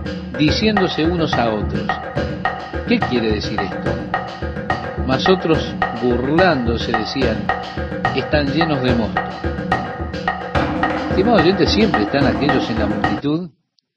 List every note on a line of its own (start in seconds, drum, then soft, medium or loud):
0.05 cowbell soft
0.05 high conga medium
0.05 shekere soft
0.20 djembe slap soft
0.34 cowbell medium
0.34 djembe slap medium
0.47 bombo low medium
0.47 cowbell medium
0.47 djembe tone medium
0.47 low conga medium
0.47 djembe bass medium
0.47 shekere medium
0.61 bombo rim soft
0.61 high conga medium
0.76 bombo rim loud
0.76 cowbell soft
0.76 shekere soft
0.90 djembe slap medium
0.90 shekere soft
1.04 bombo low medium
1.04 cowbell soft
1.04 djembe bass medium
1.18 bombo rim soft
1.18 cowbell soft
1.18 high conga medium
1.32 bombo rim medium
1.32 djembe tone medium
1.32 low conga medium
1.32 shekere medium
1.46 bombo rim soft
1.46 cowbell soft
1.46 djembe slap medium
1.46 high conga soft
1.60 bombo low loud
1.60 djembe bass medium
1.74 cowbell soft
1.74 high conga medium
1.74 shekere soft
1.89 bombo rim medium
1.89 djembe slap soft
2.03 cowbell soft
2.03 djembe slap soft
2.16 bombo rim soft
2.16 bombo low medium
2.16 cowbell medium
2.16 djembe slap soft
2.16 djembe tone medium
2.16 low conga medium
2.16 djembe bass medium
2.16 shekere medium
2.30 djembe slap soft
2.30 high conga medium
2.45 bombo rim medium
2.45 cowbell soft
2.45 djembe slap soft
2.45 high conga soft
2.45 shekere soft
2.59 bombo rim soft
2.59 djembe slap soft
2.59 shekere soft
2.73 bombo low medium
2.73 cowbell medium
2.73 high conga soft
2.73 djembe bass medium
2.73 shekere soft
2.87 cowbell soft
2.87 high conga medium
3.01 bombo rim medium
3.01 djembe tone medium
3.01 low conga medium
3.01 shekere medium
3.15 cowbell medium
3.15 djembe slap medium
3.15 low conga soft
3.29 bombo low medium
3.29 djembe bass medium
3.29 low conga soft
3.43 cowbell soft
3.43 djembe bass soft
3.43 low conga medium
3.43 shekere soft
3.58 bombo rim medium
3.58 djembe slap medium
3.58 high conga medium
3.72 cowbell medium
3.72 djembe slap medium
3.72 high conga medium
3.86 bombo low medium
3.86 cowbell medium
3.86 djembe tone medium
3.86 low conga medium
3.86 djembe bass medium
3.86 shekere medium
4.00 bombo rim soft
4.00 high conga medium
4.14 bombo rim medium
4.14 cowbell soft
4.14 shekere soft
4.27 djembe slap medium
4.27 shekere soft
4.42 bombo low medium
4.42 cowbell soft
4.42 djembe bass medium
4.56 bombo rim soft
4.56 cowbell soft
4.56 high conga medium
4.70 bombo rim medium
4.70 djembe tone medium
4.70 low conga medium
4.70 shekere medium
4.84 bombo rim soft
4.84 cowbell medium
4.84 djembe slap medium
4.84 high conga soft
4.97 bombo low loud
4.97 djembe bass medium
5.12 cowbell soft
5.12 high conga medium
5.12 shekere soft
5.26 bombo rim medium
5.26 djembe slap soft
5.40 cowbell soft
5.40 djembe slap soft
5.53 bombo low medium
5.53 cowbell medium
5.53 djembe tone medium
5.53 low conga medium
5.53 djembe bass medium
5.53 shekere medium
5.67 bombo rim soft
5.67 high conga medium
5.82 bombo rim loud
5.82 cowbell soft
5.82 shekere soft
5.96 djembe slap medium
5.96 shekere soft
6.10 bombo low medium
6.10 cowbell soft
6.10 djembe bass medium
6.24 bombo rim soft
6.24 cowbell soft
6.24 high conga medium
6.38 bombo rim medium
6.38 djembe tone medium
6.38 low conga medium
6.38 shekere medium
6.52 bombo rim soft
6.52 cowbell soft
6.52 djembe slap medium
6.52 high conga soft
6.66 bombo low loud
6.66 djembe bass medium
6.80 cowbell soft
6.80 high conga medium
6.80 shekere medium
6.94 bombo rim loud
6.94 djembe slap soft
7.07 djembe slap soft
7.21 bombo low medium
7.21 cowbell medium
7.21 djembe tone medium
7.21 djembe bass medium
7.21 low conga medium
7.21 shekere medium
7.36 bombo rim soft
7.36 high conga medium
7.49 bombo rim loud
7.49 cowbell medium
7.49 shekere soft
7.63 djembe slap medium
7.63 shekere soft
7.77 bombo low medium
7.77 cowbell medium
7.77 djembe bass medium
7.91 bombo rim soft
7.91 cowbell medium
7.91 high conga medium
8.05 bombo rim loud
8.05 djembe tone medium
8.05 low conga medium
8.05 shekere medium
8.19 bombo rim soft
8.19 cowbell medium
8.19 djembe slap medium
8.19 high conga soft
8.33 bombo low loud
8.33 djembe bass medium
8.47 cowbell medium
8.47 high conga medium
8.47 shekere soft
8.61 bombo rim loud
8.61 djembe slap soft
8.74 cowbell medium
8.74 djembe slap medium
8.88 bombo low medium
8.88 cowbell medium
8.88 djembe slap soft
8.88 djembe tone medium
8.88 low conga medium
8.88 djembe bass medium
8.88 shekere medium
9.02 djembe slap soft
9.02 high conga medium
9.02 shekere soft
9.16 bombo rim medium
9.16 cowbell medium
9.16 djembe slap soft
9.30 djembe slap medium
9.30 shekere soft
9.44 bombo rim soft
9.44 bombo low loud
9.44 cowbell medium
9.44 high conga soft
9.44 djembe bass medium
9.44 shekere soft
9.58 bombo rim soft
9.58 cowbell soft
9.58 high conga medium
9.58 shekere soft
9.72 bombo rim loud
9.72 djembe tone medium
9.72 low conga medium
9.72 shekere medium
9.86 cowbell medium
9.86 djembe slap medium
9.99 bombo low medium
9.99 djembe bass medium
10.13 cowbell soft
10.13 high conga medium
10.13 shekere soft
10.28 bombo rim medium
10.41 bombo rim soft
10.41 cowbell soft
10.41 djembe slap medium
10.41 high conga soft
10.41 shekere soft
10.55 bombo low medium
10.55 cowbell medium
10.55 djembe slap loud
10.55 djembe tone medium
10.55 low conga medium
10.55 djembe bass medium
10.55 shekere medium
10.62 djembe tone medium
10.69 bombo rim soft
10.69 high conga medium
10.76 djembe tone medium
10.83 bombo rim loud
10.83 cowbell medium
10.83 djembe tone medium
10.83 shekere soft
10.90 djembe slap medium
10.97 djembe slap medium
10.97 djembe tone medium
10.97 shekere soft
11.10 bombo low loud
11.10 cowbell medium
11.10 djembe tone medium
11.10 djembe bass medium
11.17 djembe tone medium
11.24 bombo rim soft
11.24 cowbell medium
11.24 high conga medium
11.38 bombo rim loud
11.38 djembe tone medium
11.38 low conga medium
11.38 shekere medium
11.52 bombo rim soft
11.52 cowbell medium
11.52 djembe slap soft
11.52 high conga soft
11.66 bombo low loud
11.66 djembe tone loud
11.66 djembe bass medium
11.80 cowbell soft
11.80 high conga medium
11.80 djembe tone medium
11.80 shekere medium
11.94 bombo rim loud
11.94 djembe slap soft
11.94 djembe tone medium
12.07 cowbell medium
12.07 djembe slap medium
12.21 bombo low medium
12.21 cowbell medium
12.21 djembe tone loud
12.21 djembe tone medium
12.21 low conga medium
12.21 djembe bass medium
12.21 shekere medium
12.35 bombo rim soft
12.35 djembe tone medium
12.35 high conga medium
12.49 bombo rim loud
12.49 cowbell soft
12.49 djembe tone medium
12.49 shekere soft
12.62 djembe slap soft
12.62 shekere medium
12.76 bombo low medium
12.76 cowbell soft
12.76 djembe tone loud
12.76 djembe bass medium
12.90 bombo rim soft
12.90 cowbell soft
12.90 djembe tone medium
12.90 high conga medium
13.04 bombo rim loud
13.04 djembe tone medium
13.04 low conga medium
13.04 shekere medium
13.18 cowbell medium
13.18 djembe slap medium
13.18 high conga soft